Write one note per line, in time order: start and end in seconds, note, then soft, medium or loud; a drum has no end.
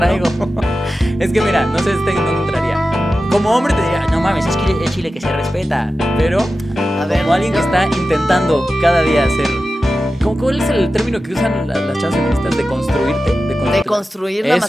0.00 0.58 G1 medium
0.00 0.73 A3 medium
0.00 0.74 B3 medium
0.00 0.74 F4 medium
0.05 kick medium
0.24 snare loud
0.24 closed hi-hat medium
0.62 0.99 G1 medium
0.62 0.85 G3 medium
0.62 0.86 B3 medium
0.62 0.86 F4 medium
0.62 0.86 A4 medium
0.62 kick medium
0.62 open hi-hat medium
1.01 1.55 G1 medium
1.01 2.18 A3 medium
1.01 2.18 B3 medium
1.01 2.19 F4 medium
1.01 kick loud
1.01 closed hi-hat medium
1.39 1.62 G3 medium
1.39 1.63 B3 medium
1.39 1.63 F4 medium
1.39 1.77 A4 medium
1.39 1.63 A4 medium
1.39 closed hi-hat medium
1.59 2.13 G1 medium
1.77 2.56 G4 medium
1.77 snare medium
1.77 closed hi-hat medium
2.15 2.52 G1 medium
2.15 2.39 G3 medium
2.15 2.39 B3 medium
2.15 2.40 F4 medium
2.15 2.40 A4 medium
2.15 closed hi-hat medium
2.55 3.47 G1 medium
2.55 2.73 E4 medium
2.55 closed hi-hat medium
2.74 3.15 E4 medium
2.92 3.81 F3 medium
2.92 3.16 G3 medium
2.92 3.81 A3 medium
2.92 3.81 B3 medium
2.92 3.16 B3 medium
2.92 3.17 F4 medium
2.92 3.17 A4 medium
2.92 closed hi-hat medium
3.12 3.53 G4 medium
3.12 kick medium
3.31 snare medium
3.31 closed hi-hat medium
3.51 4.49 E4 medium
3.51 muted fingered electric bass stroke soft
3.69 4.06 G1 medium
3.69 3.93 G3 medium
3.69 3.93 B3 medium
3.69 3.93 F4 medium
3.69 3.94 A4 medium
3.69 kick medium
3.69 open hi-hat medium
4.08 4.62 G1 medium
4.08 5.25 F3 medium
4.08 5.25 A3 medium
4.08 5.25 B3 medium
4.08 kick loud
4.08 closed hi-hat medium
4.46 4.69 G3 medium
4.46 4.70 B3 medium
4.46 4.70 F4 medium
4.46 4.84 G4 medium
4.46 4.70 A4 medium
4.46 closed hi-hat medium
4.66 5.02 G1 medium
4.66 kick medium
4.86 snare loud
4.86 closed hi-hat medium
5.05 muted fingered electric bass stroke soft
5.23 5.59 G1 medium
5.23 5.46 G3 medium
5.23 5.46 B3 medium
5.23 5.47 F4 medium
5.23 5.47 A4 medium
5.23 closed hi-hat medium
5.44 snare soft
5.62 5.98 D2 medium
5.62 closed hi-hat medium
5.99 6.73 G1 medium
5.99 6.23 G3 medium
5.99 6.87 A3 medium
5.99 6.88 B3 medium
5.99 6.23 B3 medium
5.99 6.88 F4 medium
5.99 6.23 F4 medium
5.99 6.24 A4 medium
5.99 closed hi-hat medium
6.20 kick medium
6.39 snare loud
6.39 closed hi-hat medium
6.76 7.13 G2 medium
6.76 6.99 G3 medium
6.76 7.00 B3 medium
6.76 7.00 F4 medium
6.76 7.00 A4 medium
6.76 open hi-hat medium
7.14 7.69 C2 medium
7.14 8.31 A#3 medium
7.14 8.32 D4 medium
7.14 7.56 D4 medium
7.14 8.32 E4 medium
7.14 kick loud
7.14 closed hi-hat medium
7.53 7.76 C3 medium
7.53 7.76 A#3 medium
7.53 7.77 D4 medium
7.53 7.76 E4 medium
7.53 7.77 E4 medium
7.53 closed hi-hat medium
7.73 8.26 C2 medium
7.73 8.11 G4 medium
7.92 snare medium
7.92 closed hi-hat medium
8.12 8.51 A4 medium
8.29 8.66 C2 medium
8.29 8.53 C3 medium
8.29 8.53 A#3 medium
8.29 8.53 D4 medium
8.29 8.54 E4 medium
8.29 closed hi-hat medium
8.50 8.71 C5 medium
8.67 9.60 C2 medium
8.67 10.18 G4 medium
8.67 closed hi-hat medium
9.05 9.29 C3 medium
9.05 9.94 A#3 medium
9.05 9.29 A#3 medium
9.05 9.94 D4 medium
9.05 9.30 D4 medium
9.05 9.94 E4 medium
9.05 9.30 E4 medium
9.05 closed hi-hat medium
9.25 kick medium
9.44 snare loud
9.44 closed hi-hat medium
9.65 muted fingered electric bass stroke soft
9.82 10.19 C2 medium
9.82 10.06 C3 medium
9.82 10.06 A#3 medium
9.82 10.06 D4 medium
9.82 10.07 E4 medium
9.82 kick medium
9.82 snare soft
9.82 open hi-hat medium
10.21 10.75 C2 medium
10.21 11.38 A#3 medium
10.21 11.38 D4 medium
10.21 11.38 E4 medium
10.21 kick medium
10.21 closed hi-hat medium
10.59 10.82 C3 medium
10.59 10.83 A#3 medium
10.59 10.83 D4 medium
10.59 10.83 E4 medium
10.59 closed hi-hat medium
10.80 11.15 C2 medium
10.98 snare loud
10.98 closed hi-hat medium
11.18 muted fingered electric bass stroke soft
11.35 11.72 C2 medium
11.35 11.59 C3 medium
11.35 11.59 A#3 medium
11.35 11.59 D4 medium
11.35 11.60 E4 medium
11.35 closed hi-hat medium
11.74 12.10 G2 medium
11.74 11.92 D4 medium
11.74 closed hi-hat medium
11.94 12.11 G4 medium
12.11 12.85 C2 medium
12.11 12.35 C3 medium
12.11 13.00 A#3 medium
12.11 12.35 A#3 medium
12.11 13.00 D4 medium
12.11 12.36 D4 medium
12.11 13.00 E4 medium
12.11 12.36 E4 medium
12.11 12.34 A#4 medium
12.11 closed hi-hat medium
12.32 12.50 G4 medium
12.32 kick medium
12.51 12.72 A#4 medium
12.51 snare loud
12.51 closed hi-hat medium
12.71 12.88 C5 medium
12.88 13.25 C2 medium
12.88 13.12 C3 medium
12.88 13.12 A#3 medium
12.88 13.12 D4 medium
12.88 13.13 E4 medium
12.88 13.10 A#4 medium
12.88 kick medium
12.88 open hi-hat medium
13.09 13.26 D5 medium
13.26 13.81 G1 medium
13.26 13.82 A3 medium
13.26 13.82 B3 medium
13.26 13.82 F4 medium
13.26 13.82 D5 loud
13.26 kick loud
13.26 closed hi-hat medium
13.65 13.82 G3 medium
13.65 13.82 B3 medium
13.65 13.82 F4 medium
13.65 13.82 A4 medium
13.65 closed hi-hat medium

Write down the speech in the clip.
traigo. es que mira, no sé este en dónde entraría. Como hombre te diría, no mames, es Chile, es Chile que se respeta. Pero A como alguien que yo- está intentando cada día hacer... ¿Cómo, ¿Cuál es el término que usan la- las chavas feministas? ¿De construirte? De, De construir la ¿Eso?